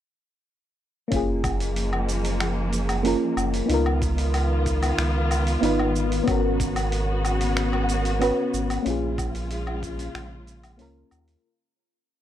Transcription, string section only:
1.12 3.67 F3 medium
1.12 3.67 G#3 medium
1.12 3.67 A#3 medium
3.69 6.25 D#3 medium
3.69 6.25 B3 medium
3.69 6.25 F4 medium
6.28 8.83 C#3 medium
6.28 8.83 B3 medium
6.28 8.83 F#4 medium
8.85 11.41 C#3 medium
8.85 11.41 G#3 medium
8.85 11.41 F4 medium

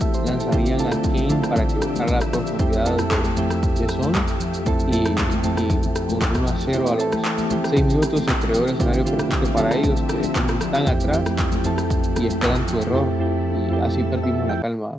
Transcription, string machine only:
0.00 0.50 E3 medium
0.00 0.51 A3 medium
0.00 2.55 C4 medium
0.00 2.55 G4 medium
0.53 6.69 F3 medium
0.53 2.57 D4 medium
0.53 6.69 E5 medium
2.59 8.76 A3 medium
2.59 12.90 G4 medium
6.73 8.78 E3 medium
6.73 8.78 C4 medium
8.80 14.62 F3 medium
8.80 10.85 C4 medium
8.80 10.85 D4 medium
8.80 10.85 E5 medium
10.87 14.62 A3 medium
10.87 14.62 E4 medium
12.94 14.62 A4 medium

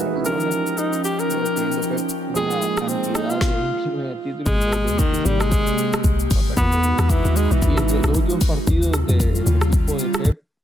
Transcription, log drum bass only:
4.46 4.89 G#1 loud
4.88 5.21 D#2 medium
5.25 5.71 G#1 loud
6.04 6.27 C2 medium
6.31 6.54 G#1 medium
6.57 6.93 E2 loud
6.98 7.21 E2 loud
7.25 7.48 D#2 loud
7.51 7.61 B1 medium
7.62 7.76 D#2 loud
7.77 8.00 G#1 medium
8.04 8.13 B1 medium
8.67 9.04 D#2 loud
9.09 9.42 F2 medium
9.46 9.92 D#2 loud
10.25 10.32 G2 loud

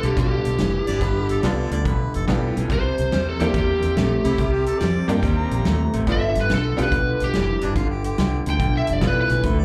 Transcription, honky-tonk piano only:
0.00 0.50 B3 medium
0.00 0.50 D4 medium
0.00 0.51 F4 medium
0.00 0.51 A4 medium
1.44 1.69 B3 medium
1.44 1.69 D4 medium
1.44 1.69 F4 medium
1.44 1.69 A4 medium
2.28 2.70 B3 medium
2.28 2.70 D4 medium
2.28 2.70 F4 medium
2.28 2.71 A4 medium
3.40 3.94 A#3 medium
3.40 3.94 D4 medium
3.40 3.94 E4 medium
3.40 3.94 G4 medium
5.08 5.62 A#3 medium
5.08 5.62 D4 medium
5.08 5.62 D#4 medium
5.08 5.63 G4 medium
6.08 6.33 B3 medium
6.08 6.33 D4 medium
6.08 6.34 F4 medium
6.08 6.34 A4 medium
6.77 6.90 B3 medium
6.77 6.90 D4 medium
6.77 6.91 F4 medium
6.77 6.91 G4 medium
9.01 9.27 B3 medium
9.01 9.27 D4 medium
9.01 9.28 F4 medium
9.01 9.28 A4 medium

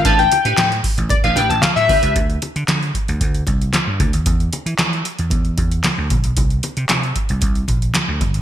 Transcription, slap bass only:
0.05 0.27 A1 loud
0.45 0.55 A2 medium
0.57 0.80 A2 loud
0.98 1.08 A1 medium
1.24 1.34 A1 medium
1.36 1.48 A1 medium
1.50 1.61 A1 medium
1.76 1.87 A2 medium
2.03 2.13 C#2 loud
2.16 2.38 D2 medium
2.56 2.66 D3 medium
2.68 2.90 D3 loud
3.09 3.19 D2 medium
3.21 3.43 D2 medium
3.47 3.69 C2 medium
3.87 3.98 G2 medium
4.00 4.11 D2 medium
4.13 4.24 D#2 medium
4.26 4.48 E2 medium
4.66 4.76 E3 medium
4.79 5.01 E3 loud
5.19 5.29 E2 medium
5.31 5.53 E2 medium
5.58 5.80 E2 medium
5.98 6.08 D2 medium
6.10 6.22 A#1 medium
6.24 6.34 B1 medium
6.37 6.59 C2 medium
6.77 6.87 C3 medium
6.89 7.11 C3 loud
7.30 7.40 C2 medium
7.42 7.64 C2 medium
7.68 7.90 A#1 medium
8.08 8.19 D2 medium
8.21 8.32 G1 medium
8.35 8.41 G#1 medium

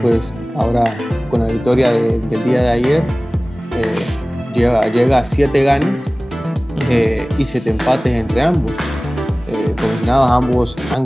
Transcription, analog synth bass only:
0.25 0.44 A1 medium
0.61 0.81 B1 medium
1.11 1.30 D2 loud
1.35 1.65 D2 loud
1.73 1.83 D2 medium
1.85 2.05 D3 loud
2.23 2.32 D2 medium
2.35 2.40 D3 soft
2.48 2.57 D3 loud
2.73 2.82 D2 medium
2.84 3.10 D2 loud
3.09 3.58 F2 loud
3.72 3.81 F1 medium
3.83 4.03 F2 loud
4.21 4.41 F2 medium
4.57 4.77 F1 medium
5.07 5.27 B1 loud
5.32 5.62 C2 loud
5.70 5.79 D2 medium
5.82 6.01 C3 loud
6.20 6.29 C2 medium
6.31 6.42 E2 loud
6.44 6.54 E3 loud
6.69 6.78 E2 medium
6.81 7.01 E2 loud
7.05 7.25 D2 loud
7.30 7.41 E2 loud
7.68 7.78 E2 medium
7.80 8.00 E3 loud
8.18 8.27 E2 loud
8.54 8.74 E2 medium
8.79 8.99 D2 loud
9.04 9.24 D2 medium
9.29 9.39 E2 loud
9.67 9.76 E2 medium
9.78 9.98 E3 loud
10.16 10.26 E2 medium
10.53 10.72 E2 medium
10.78 10.95 D2 medium

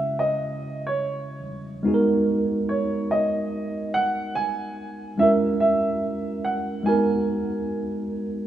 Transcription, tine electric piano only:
0.00 1.38 C#3 medium
0.00 1.39 G#3 soft
0.00 1.39 C#4 medium
0.00 1.40 E4 soft
0.00 1.40 F#4 medium
0.00 1.41 B4 medium
1.83 5.13 G#3 medium
1.83 5.14 B3 medium
1.83 5.14 D#4 medium
1.83 5.15 F#4 medium
1.88 1.94 G#4 medium
1.94 5.19 A#4 medium
5.18 6.81 G#3 medium
5.18 6.82 C#4 soft
5.18 6.82 E4 medium
5.18 6.83 F#4 soft
5.22 6.84 A#4 medium
6.83 8.47 G#3 medium
6.83 6.93 A#3 soft
6.83 8.47 D#4 medium
6.83 8.47 F#4 medium
6.89 8.47 B3 medium
6.89 8.47 A#4 medium

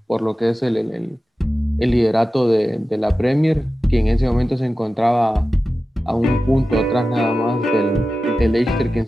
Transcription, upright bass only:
1.40 1.77 D2 medium
1.89 1.97 D2 medium
3.10 3.18 F#2 medium
3.54 3.64 C2 medium
3.84 4.20 E1 medium
4.31 4.39 E1 medium
5.35 5.46 D2 medium
5.53 5.60 E1 medium
5.66 5.76 E1 medium
5.96 6.16 E2 medium
6.27 6.63 G1 medium
6.74 6.81 G1 medium
7.95 8.03 B1 medium
8.38 8.49 D2 medium
8.69 9.02 A1 medium

